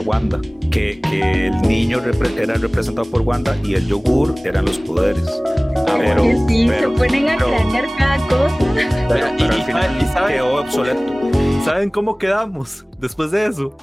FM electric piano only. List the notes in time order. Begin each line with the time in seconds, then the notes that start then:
Already playing: A#3 C#4 D#4 F#4
1.04 A#5
1.22 F#5
1.33 A#3 C#4 D#4 F#4
1.63 A#3 C#4 E4 G#4
4.05 B3 D#4 E4 F#4
4.97 C#5
5.27 D#5
5.45 E5
5.75 E4 C#5 F#5
5.87 D#4 B4 G#5
6.06 B3 G#4 A#5
6.17 A#3 C#4 D#4 F4 G#5
6.25 F#4
8.60 A#3 C#4 D#4 F#4
10.73 B3 G#4
10.92 C#4 A#4
11.22 A#3 F#4
11.32 A#3 C#4 E4 G#4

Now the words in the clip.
Wanda. Que, que el niño repre- era representado por Wanda y el yogur eran los poderes. Ah, es pero- que sí, pero- se ponen a cranear cada cosa. Pero, Pero, pero y- al final y sabe- quedó obsoleto ¿Saben cómo quedamos después de eso?